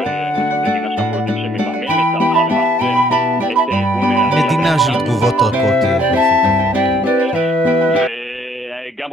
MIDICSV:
0, 0, Header, 1, 5, 480
1, 0, Start_track
1, 0, Key_signature, 1, "minor"
1, 0, Tempo, 607287
1, 51, Time_signature, 6, 3, 24, 8
1, 6383, End_track
2, 0, Start_track
2, 0, Title_t, "Quena"
2, 0, Program_c, 0, 77
2, 23, Note_on_c, 0, 78, 80
2, 999, Note_off_c, 0, 78, 0
2, 1481, Note_on_c, 0, 83, 91
2, 1711, Note_off_c, 0, 83, 0
2, 1737, Note_on_c, 0, 83, 83
2, 1850, Note_on_c, 0, 81, 75
2, 1862, Note_off_c, 0, 83, 0
2, 1968, Note_off_c, 0, 81, 0
2, 1973, Note_on_c, 0, 81, 86
2, 2224, Note_on_c, 0, 83, 93
2, 2236, Note_off_c, 0, 81, 0
2, 2463, Note_on_c, 0, 81, 78
2, 2475, Note_off_c, 0, 83, 0
2, 2699, Note_off_c, 0, 81, 0
2, 2706, Note_on_c, 0, 79, 70
2, 2753, Note_off_c, 0, 79, 0
2, 2824, Note_on_c, 0, 81, 71
2, 2871, Note_off_c, 0, 81, 0
2, 2962, Note_on_c, 0, 83, 87
2, 3877, Note_off_c, 0, 83, 0
2, 4397, Note_on_c, 0, 76, 88
2, 4721, Note_off_c, 0, 76, 0
2, 4744, Note_on_c, 0, 79, 80
2, 4851, Note_off_c, 0, 79, 0
2, 4872, Note_on_c, 0, 81, 96
2, 5310, Note_off_c, 0, 81, 0
2, 5335, Note_on_c, 0, 79, 82
2, 5557, Note_off_c, 0, 79, 0
2, 5573, Note_on_c, 0, 74, 72
2, 5737, Note_off_c, 0, 74, 0
2, 5742, Note_on_c, 0, 79, 52
2, 5802, Note_on_c, 0, 76, 83
2, 5814, Note_off_c, 0, 79, 0
2, 6383, Note_off_c, 0, 76, 0
2, 6383, End_track
3, 0, Start_track
3, 0, Title_t, "Pan flute"
3, 0, Program_c, 1, 75
3, 1482, Note_on_c, 1, 79, 79
3, 1711, Note_off_c, 1, 79, 0
3, 1740, Note_on_c, 1, 79, 69
3, 1856, Note_on_c, 1, 76, 71
3, 1868, Note_off_c, 1, 79, 0
3, 1969, Note_off_c, 1, 76, 0
3, 1974, Note_on_c, 1, 76, 69
3, 2209, Note_on_c, 1, 79, 74
3, 2220, Note_off_c, 1, 76, 0
3, 2459, Note_on_c, 1, 76, 66
3, 2471, Note_off_c, 1, 79, 0
3, 2694, Note_off_c, 1, 76, 0
3, 2699, Note_on_c, 1, 74, 63
3, 2746, Note_off_c, 1, 74, 0
3, 2829, Note_on_c, 1, 76, 61
3, 2876, Note_off_c, 1, 76, 0
3, 2935, Note_on_c, 1, 79, 71
3, 3863, Note_off_c, 1, 79, 0
3, 4396, Note_on_c, 1, 72, 71
3, 4720, Note_off_c, 1, 72, 0
3, 4739, Note_on_c, 1, 74, 76
3, 4848, Note_off_c, 1, 74, 0
3, 4864, Note_on_c, 1, 76, 84
3, 5307, Note_off_c, 1, 76, 0
3, 5329, Note_on_c, 1, 74, 72
3, 5554, Note_off_c, 1, 74, 0
3, 5575, Note_on_c, 1, 71, 65
3, 5745, Note_off_c, 1, 71, 0
3, 5751, Note_on_c, 1, 74, 46
3, 5801, Note_on_c, 1, 71, 69
3, 5813, Note_off_c, 1, 74, 0
3, 6383, Note_off_c, 1, 71, 0
3, 6383, End_track
4, 0, Start_track
4, 0, Title_t, "Charango"
4, 0, Program_c, 2, 24
4, 35, Note_on_c, 2, 69, 52
4, 46, Note_on_c, 2, 74, 54
4, 49, Note_on_c, 2, 78, 59
4, 259, Note_off_c, 2, 69, 0
4, 268, Note_off_c, 2, 74, 0
4, 269, Note_on_c, 2, 69, 50
4, 274, Note_off_c, 2, 78, 0
4, 278, Note_on_c, 2, 74, 54
4, 284, Note_on_c, 2, 78, 55
4, 390, Note_off_c, 2, 78, 0
4, 400, Note_on_c, 2, 78, 48
4, 401, Note_off_c, 2, 69, 0
4, 403, Note_off_c, 2, 74, 0
4, 412, Note_on_c, 2, 74, 36
4, 508, Note_off_c, 2, 74, 0
4, 513, Note_on_c, 2, 69, 69
4, 515, Note_off_c, 2, 78, 0
4, 518, Note_on_c, 2, 74, 68
4, 524, Note_on_c, 2, 78, 70
4, 755, Note_off_c, 2, 69, 0
4, 761, Note_off_c, 2, 74, 0
4, 765, Note_on_c, 2, 69, 63
4, 766, Note_off_c, 2, 78, 0
4, 770, Note_on_c, 2, 74, 64
4, 776, Note_on_c, 2, 78, 69
4, 883, Note_off_c, 2, 78, 0
4, 889, Note_off_c, 2, 69, 0
4, 890, Note_off_c, 2, 74, 0
4, 892, Note_on_c, 2, 78, 56
4, 899, Note_on_c, 2, 74, 43
4, 1002, Note_off_c, 2, 74, 0
4, 1005, Note_on_c, 2, 69, 55
4, 1006, Note_off_c, 2, 78, 0
4, 1011, Note_on_c, 2, 74, 60
4, 1016, Note_on_c, 2, 78, 68
4, 1239, Note_off_c, 2, 69, 0
4, 1243, Note_off_c, 2, 74, 0
4, 1249, Note_on_c, 2, 69, 56
4, 1250, Note_off_c, 2, 78, 0
4, 1252, Note_on_c, 2, 74, 62
4, 1259, Note_on_c, 2, 78, 69
4, 1362, Note_off_c, 2, 78, 0
4, 1371, Note_off_c, 2, 69, 0
4, 1372, Note_on_c, 2, 78, 52
4, 1373, Note_off_c, 2, 74, 0
4, 1387, Note_on_c, 2, 74, 37
4, 1493, Note_off_c, 2, 78, 0
4, 1500, Note_off_c, 2, 74, 0
4, 1500, Note_on_c, 2, 79, 70
4, 1501, Note_on_c, 2, 71, 68
4, 1502, Note_on_c, 2, 64, 67
4, 1507, Note_on_c, 2, 76, 74
4, 1507, Note_on_c, 2, 83, 74
4, 1730, Note_off_c, 2, 79, 0
4, 1737, Note_off_c, 2, 76, 0
4, 1738, Note_off_c, 2, 71, 0
4, 1739, Note_off_c, 2, 64, 0
4, 1740, Note_on_c, 2, 79, 52
4, 1741, Note_off_c, 2, 83, 0
4, 1747, Note_on_c, 2, 64, 49
4, 1747, Note_on_c, 2, 76, 54
4, 1750, Note_on_c, 2, 83, 61
4, 1848, Note_off_c, 2, 83, 0
4, 1851, Note_off_c, 2, 76, 0
4, 1855, Note_off_c, 2, 64, 0
4, 1857, Note_off_c, 2, 79, 0
4, 1857, Note_on_c, 2, 83, 44
4, 1861, Note_on_c, 2, 76, 41
4, 1864, Note_on_c, 2, 64, 38
4, 1964, Note_off_c, 2, 64, 0
4, 1971, Note_off_c, 2, 76, 0
4, 1971, Note_on_c, 2, 79, 52
4, 1973, Note_on_c, 2, 64, 58
4, 1976, Note_off_c, 2, 83, 0
4, 1980, Note_on_c, 2, 76, 56
4, 1985, Note_on_c, 2, 83, 60
4, 2197, Note_off_c, 2, 79, 0
4, 2205, Note_off_c, 2, 64, 0
4, 2206, Note_on_c, 2, 79, 51
4, 2211, Note_off_c, 2, 76, 0
4, 2212, Note_off_c, 2, 83, 0
4, 2214, Note_on_c, 2, 64, 56
4, 2221, Note_on_c, 2, 76, 59
4, 2222, Note_on_c, 2, 83, 58
4, 2328, Note_off_c, 2, 83, 0
4, 2331, Note_off_c, 2, 79, 0
4, 2334, Note_off_c, 2, 76, 0
4, 2335, Note_off_c, 2, 64, 0
4, 2338, Note_on_c, 2, 83, 44
4, 2343, Note_on_c, 2, 76, 44
4, 2347, Note_on_c, 2, 64, 39
4, 2454, Note_off_c, 2, 76, 0
4, 2455, Note_off_c, 2, 64, 0
4, 2456, Note_off_c, 2, 83, 0
4, 2459, Note_on_c, 2, 71, 67
4, 2459, Note_on_c, 2, 79, 64
4, 2463, Note_on_c, 2, 76, 68
4, 2465, Note_on_c, 2, 64, 69
4, 2469, Note_on_c, 2, 83, 73
4, 2681, Note_off_c, 2, 79, 0
4, 2686, Note_off_c, 2, 64, 0
4, 2688, Note_off_c, 2, 76, 0
4, 2690, Note_on_c, 2, 79, 54
4, 2691, Note_off_c, 2, 83, 0
4, 2695, Note_on_c, 2, 64, 54
4, 2697, Note_off_c, 2, 71, 0
4, 2698, Note_on_c, 2, 76, 58
4, 2701, Note_on_c, 2, 83, 63
4, 2802, Note_off_c, 2, 83, 0
4, 2808, Note_off_c, 2, 76, 0
4, 2811, Note_on_c, 2, 83, 50
4, 2812, Note_off_c, 2, 64, 0
4, 2813, Note_off_c, 2, 79, 0
4, 2817, Note_on_c, 2, 76, 49
4, 2821, Note_on_c, 2, 64, 42
4, 2933, Note_off_c, 2, 83, 0
4, 2936, Note_off_c, 2, 64, 0
4, 2936, Note_off_c, 2, 76, 0
4, 2936, Note_on_c, 2, 79, 52
4, 2939, Note_on_c, 2, 71, 59
4, 2943, Note_on_c, 2, 74, 55
4, 2952, Note_on_c, 2, 83, 55
4, 3163, Note_off_c, 2, 79, 0
4, 3166, Note_off_c, 2, 71, 0
4, 3173, Note_on_c, 2, 79, 52
4, 3175, Note_off_c, 2, 74, 0
4, 3175, Note_on_c, 2, 71, 52
4, 3179, Note_off_c, 2, 83, 0
4, 3185, Note_on_c, 2, 74, 55
4, 3188, Note_on_c, 2, 83, 57
4, 3283, Note_off_c, 2, 83, 0
4, 3290, Note_off_c, 2, 74, 0
4, 3293, Note_on_c, 2, 83, 50
4, 3294, Note_off_c, 2, 79, 0
4, 3295, Note_off_c, 2, 71, 0
4, 3300, Note_on_c, 2, 74, 43
4, 3306, Note_on_c, 2, 71, 37
4, 3402, Note_off_c, 2, 71, 0
4, 3404, Note_off_c, 2, 83, 0
4, 3406, Note_off_c, 2, 74, 0
4, 3407, Note_on_c, 2, 67, 72
4, 3411, Note_on_c, 2, 71, 73
4, 3412, Note_on_c, 2, 79, 75
4, 3414, Note_on_c, 2, 83, 71
4, 3415, Note_on_c, 2, 74, 82
4, 3644, Note_off_c, 2, 79, 0
4, 3651, Note_off_c, 2, 67, 0
4, 3652, Note_off_c, 2, 71, 0
4, 3654, Note_off_c, 2, 83, 0
4, 3654, Note_on_c, 2, 79, 62
4, 3655, Note_off_c, 2, 74, 0
4, 3661, Note_on_c, 2, 71, 60
4, 3664, Note_on_c, 2, 74, 66
4, 3666, Note_on_c, 2, 83, 69
4, 3771, Note_off_c, 2, 83, 0
4, 3774, Note_off_c, 2, 79, 0
4, 3778, Note_off_c, 2, 71, 0
4, 3780, Note_off_c, 2, 74, 0
4, 3781, Note_on_c, 2, 83, 54
4, 3793, Note_on_c, 2, 71, 41
4, 3793, Note_on_c, 2, 74, 48
4, 3889, Note_off_c, 2, 71, 0
4, 3891, Note_on_c, 2, 79, 55
4, 3892, Note_off_c, 2, 83, 0
4, 3893, Note_off_c, 2, 74, 0
4, 3898, Note_on_c, 2, 71, 59
4, 3901, Note_on_c, 2, 83, 65
4, 3902, Note_on_c, 2, 74, 64
4, 4110, Note_off_c, 2, 79, 0
4, 4115, Note_off_c, 2, 71, 0
4, 4118, Note_off_c, 2, 83, 0
4, 4119, Note_off_c, 2, 74, 0
4, 4120, Note_on_c, 2, 79, 60
4, 4124, Note_on_c, 2, 71, 66
4, 4128, Note_on_c, 2, 83, 69
4, 4129, Note_on_c, 2, 74, 72
4, 4241, Note_off_c, 2, 83, 0
4, 4247, Note_off_c, 2, 79, 0
4, 4248, Note_off_c, 2, 74, 0
4, 4249, Note_off_c, 2, 71, 0
4, 4251, Note_on_c, 2, 83, 52
4, 4257, Note_on_c, 2, 74, 47
4, 4264, Note_on_c, 2, 71, 46
4, 4370, Note_off_c, 2, 71, 0
4, 4370, Note_on_c, 2, 67, 76
4, 4372, Note_off_c, 2, 74, 0
4, 4372, Note_on_c, 2, 76, 69
4, 4373, Note_off_c, 2, 83, 0
4, 4373, Note_on_c, 2, 64, 71
4, 4375, Note_on_c, 2, 72, 76
4, 4379, Note_on_c, 2, 79, 73
4, 4598, Note_off_c, 2, 76, 0
4, 4600, Note_off_c, 2, 64, 0
4, 4604, Note_off_c, 2, 72, 0
4, 4604, Note_off_c, 2, 79, 0
4, 4607, Note_on_c, 2, 76, 49
4, 4610, Note_on_c, 2, 64, 62
4, 4612, Note_off_c, 2, 67, 0
4, 4613, Note_on_c, 2, 79, 57
4, 4614, Note_on_c, 2, 72, 57
4, 4726, Note_off_c, 2, 79, 0
4, 4731, Note_off_c, 2, 72, 0
4, 4731, Note_off_c, 2, 76, 0
4, 4732, Note_off_c, 2, 64, 0
4, 4736, Note_on_c, 2, 79, 44
4, 4741, Note_on_c, 2, 72, 45
4, 4744, Note_on_c, 2, 64, 38
4, 4838, Note_off_c, 2, 64, 0
4, 4839, Note_off_c, 2, 72, 0
4, 4844, Note_off_c, 2, 79, 0
4, 4845, Note_on_c, 2, 76, 56
4, 4848, Note_on_c, 2, 64, 57
4, 4849, Note_on_c, 2, 72, 59
4, 4854, Note_on_c, 2, 79, 61
4, 5076, Note_off_c, 2, 76, 0
4, 5081, Note_off_c, 2, 64, 0
4, 5085, Note_off_c, 2, 72, 0
4, 5086, Note_on_c, 2, 76, 60
4, 5090, Note_on_c, 2, 64, 58
4, 5091, Note_off_c, 2, 79, 0
4, 5094, Note_on_c, 2, 72, 55
4, 5101, Note_on_c, 2, 79, 61
4, 5199, Note_off_c, 2, 79, 0
4, 5202, Note_off_c, 2, 72, 0
4, 5206, Note_off_c, 2, 64, 0
4, 5208, Note_on_c, 2, 79, 50
4, 5209, Note_off_c, 2, 76, 0
4, 5211, Note_on_c, 2, 72, 44
4, 5215, Note_on_c, 2, 64, 42
4, 5322, Note_off_c, 2, 64, 0
4, 5325, Note_off_c, 2, 72, 0
4, 5330, Note_off_c, 2, 79, 0
4, 5332, Note_on_c, 2, 64, 71
4, 5333, Note_on_c, 2, 67, 71
4, 5335, Note_on_c, 2, 72, 74
4, 5336, Note_on_c, 2, 76, 75
4, 5340, Note_on_c, 2, 79, 70
4, 5567, Note_off_c, 2, 76, 0
4, 5572, Note_off_c, 2, 64, 0
4, 5572, Note_off_c, 2, 67, 0
4, 5573, Note_off_c, 2, 72, 0
4, 5576, Note_off_c, 2, 79, 0
4, 5576, Note_on_c, 2, 76, 55
4, 5584, Note_on_c, 2, 72, 58
4, 5585, Note_on_c, 2, 64, 52
4, 5587, Note_on_c, 2, 79, 68
4, 5678, Note_off_c, 2, 79, 0
4, 5683, Note_off_c, 2, 72, 0
4, 5687, Note_on_c, 2, 79, 56
4, 5689, Note_off_c, 2, 64, 0
4, 5692, Note_on_c, 2, 72, 44
4, 5694, Note_off_c, 2, 76, 0
4, 5699, Note_on_c, 2, 64, 41
4, 5802, Note_off_c, 2, 64, 0
4, 5806, Note_off_c, 2, 79, 0
4, 5808, Note_on_c, 2, 76, 54
4, 5812, Note_off_c, 2, 72, 0
4, 5812, Note_on_c, 2, 64, 52
4, 5815, Note_on_c, 2, 79, 56
4, 5816, Note_on_c, 2, 71, 55
4, 6044, Note_off_c, 2, 76, 0
4, 6049, Note_off_c, 2, 64, 0
4, 6053, Note_off_c, 2, 71, 0
4, 6053, Note_off_c, 2, 79, 0
4, 6053, Note_on_c, 2, 76, 52
4, 6058, Note_on_c, 2, 64, 59
4, 6062, Note_on_c, 2, 71, 57
4, 6064, Note_on_c, 2, 79, 59
4, 6163, Note_off_c, 2, 79, 0
4, 6169, Note_off_c, 2, 71, 0
4, 6172, Note_off_c, 2, 76, 0
4, 6172, Note_on_c, 2, 79, 44
4, 6174, Note_off_c, 2, 64, 0
4, 6178, Note_on_c, 2, 71, 42
4, 6183, Note_on_c, 2, 64, 38
4, 6282, Note_off_c, 2, 64, 0
4, 6284, Note_off_c, 2, 71, 0
4, 6284, Note_off_c, 2, 79, 0
4, 6290, Note_on_c, 2, 67, 66
4, 6292, Note_on_c, 2, 64, 77
4, 6293, Note_on_c, 2, 71, 74
4, 6293, Note_on_c, 2, 76, 68
4, 6294, Note_on_c, 2, 79, 73
4, 6383, Note_off_c, 2, 64, 0
4, 6383, Note_off_c, 2, 67, 0
4, 6383, Note_off_c, 2, 71, 0
4, 6383, Note_off_c, 2, 76, 0
4, 6383, Note_off_c, 2, 79, 0
4, 6383, End_track
5, 0, Start_track
5, 0, Title_t, "Nylon-string guitar"
5, 0, Program_c, 3, 24
5, 47, Note_on_c, 3, 50, 64
5, 293, Note_on_c, 3, 57, 45
5, 295, Note_on_c, 3, 62, 43
5, 297, Note_on_c, 3, 66, 49
5, 516, Note_off_c, 3, 50, 0
5, 516, Note_off_c, 3, 57, 0
5, 518, Note_off_c, 3, 62, 0
5, 523, Note_off_c, 3, 66, 0
5, 525, Note_on_c, 3, 57, 45
5, 530, Note_on_c, 3, 62, 40
5, 532, Note_on_c, 3, 66, 51
5, 772, Note_on_c, 3, 45, 60
5, 913, Note_off_c, 3, 57, 0
5, 914, Note_off_c, 3, 62, 0
5, 917, Note_off_c, 3, 66, 0
5, 1013, Note_on_c, 3, 57, 39
5, 1017, Note_on_c, 3, 62, 38
5, 1017, Note_on_c, 3, 66, 46
5, 1239, Note_off_c, 3, 45, 0
5, 1244, Note_off_c, 3, 57, 0
5, 1245, Note_off_c, 3, 62, 0
5, 1251, Note_off_c, 3, 66, 0
5, 1252, Note_on_c, 3, 57, 47
5, 1256, Note_on_c, 3, 62, 41
5, 1260, Note_on_c, 3, 66, 53
5, 1446, Note_off_c, 3, 57, 0
5, 1447, Note_off_c, 3, 62, 0
5, 1450, Note_off_c, 3, 66, 0
5, 1494, Note_on_c, 3, 52, 66
5, 1736, Note_on_c, 3, 59, 45
5, 1740, Note_on_c, 3, 67, 49
5, 1744, Note_on_c, 3, 64, 42
5, 1960, Note_off_c, 3, 52, 0
5, 1966, Note_off_c, 3, 59, 0
5, 1969, Note_off_c, 3, 64, 0
5, 1973, Note_off_c, 3, 67, 0
5, 1975, Note_on_c, 3, 59, 45
5, 1979, Note_on_c, 3, 64, 39
5, 1982, Note_on_c, 3, 67, 51
5, 2219, Note_on_c, 3, 47, 62
5, 2359, Note_off_c, 3, 59, 0
5, 2361, Note_off_c, 3, 64, 0
5, 2364, Note_off_c, 3, 67, 0
5, 2452, Note_on_c, 3, 59, 39
5, 2456, Note_on_c, 3, 64, 36
5, 2458, Note_on_c, 3, 67, 44
5, 2674, Note_off_c, 3, 59, 0
5, 2676, Note_off_c, 3, 64, 0
5, 2681, Note_off_c, 3, 67, 0
5, 2683, Note_off_c, 3, 47, 0
5, 2683, Note_on_c, 3, 59, 45
5, 2687, Note_on_c, 3, 64, 42
5, 2690, Note_on_c, 3, 67, 55
5, 2880, Note_off_c, 3, 59, 0
5, 2881, Note_off_c, 3, 64, 0
5, 2884, Note_off_c, 3, 67, 0
5, 2929, Note_on_c, 3, 43, 65
5, 3176, Note_on_c, 3, 59, 45
5, 3177, Note_on_c, 3, 62, 42
5, 3180, Note_on_c, 3, 67, 52
5, 3398, Note_off_c, 3, 43, 0
5, 3401, Note_off_c, 3, 59, 0
5, 3402, Note_off_c, 3, 62, 0
5, 3406, Note_off_c, 3, 67, 0
5, 3409, Note_on_c, 3, 59, 45
5, 3414, Note_on_c, 3, 62, 41
5, 3415, Note_on_c, 3, 67, 49
5, 3650, Note_on_c, 3, 50, 64
5, 3796, Note_off_c, 3, 59, 0
5, 3797, Note_off_c, 3, 62, 0
5, 3799, Note_off_c, 3, 67, 0
5, 3890, Note_on_c, 3, 59, 42
5, 3892, Note_on_c, 3, 62, 38
5, 3893, Note_on_c, 3, 71, 57
5, 3898, Note_on_c, 3, 67, 48
5, 4006, Note_off_c, 3, 71, 0
5, 4015, Note_on_c, 3, 74, 59
5, 4112, Note_off_c, 3, 59, 0
5, 4118, Note_off_c, 3, 50, 0
5, 4118, Note_off_c, 3, 62, 0
5, 4118, Note_off_c, 3, 67, 0
5, 4121, Note_on_c, 3, 59, 48
5, 4123, Note_off_c, 3, 74, 0
5, 4126, Note_on_c, 3, 76, 67
5, 4127, Note_on_c, 3, 62, 43
5, 4128, Note_on_c, 3, 67, 51
5, 4318, Note_off_c, 3, 59, 0
5, 4322, Note_off_c, 3, 62, 0
5, 4322, Note_off_c, 3, 67, 0
5, 4352, Note_off_c, 3, 76, 0
5, 4359, Note_on_c, 3, 48, 61
5, 4599, Note_on_c, 3, 60, 47
5, 4606, Note_on_c, 3, 64, 42
5, 4606, Note_on_c, 3, 67, 51
5, 4827, Note_off_c, 3, 60, 0
5, 4831, Note_off_c, 3, 48, 0
5, 4832, Note_off_c, 3, 64, 0
5, 4833, Note_off_c, 3, 67, 0
5, 4836, Note_on_c, 3, 60, 46
5, 4842, Note_on_c, 3, 67, 52
5, 4844, Note_on_c, 3, 64, 44
5, 5079, Note_on_c, 3, 43, 65
5, 5227, Note_off_c, 3, 60, 0
5, 5230, Note_off_c, 3, 64, 0
5, 5231, Note_off_c, 3, 67, 0
5, 5320, Note_on_c, 3, 60, 44
5, 5324, Note_on_c, 3, 64, 41
5, 5328, Note_on_c, 3, 67, 50
5, 5547, Note_off_c, 3, 60, 0
5, 5549, Note_off_c, 3, 64, 0
5, 5551, Note_off_c, 3, 43, 0
5, 5552, Note_off_c, 3, 67, 0
5, 5556, Note_on_c, 3, 60, 47
5, 5560, Note_on_c, 3, 64, 44
5, 5561, Note_on_c, 3, 67, 53
5, 5754, Note_off_c, 3, 60, 0
5, 5756, Note_off_c, 3, 64, 0
5, 5757, Note_off_c, 3, 67, 0
5, 5792, Note_on_c, 3, 52, 67
5, 6042, Note_on_c, 3, 59, 46
5, 6044, Note_on_c, 3, 64, 39
5, 6049, Note_on_c, 3, 67, 50
5, 6266, Note_off_c, 3, 52, 0
5, 6268, Note_off_c, 3, 59, 0
5, 6268, Note_off_c, 3, 64, 0
5, 6273, Note_off_c, 3, 67, 0
5, 6276, Note_on_c, 3, 59, 44
5, 6280, Note_on_c, 3, 64, 39
5, 6282, Note_on_c, 3, 67, 51
5, 6383, Note_off_c, 3, 59, 0
5, 6383, Note_off_c, 3, 64, 0
5, 6383, Note_off_c, 3, 67, 0
5, 6383, End_track
0, 0, End_of_file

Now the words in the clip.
אה, מדינה שאנחנו יודעים שמממנת הלכה למעשה את ארגון האסלאמי. מדינה של תגובות רכות באופן קבוע, כן. וגם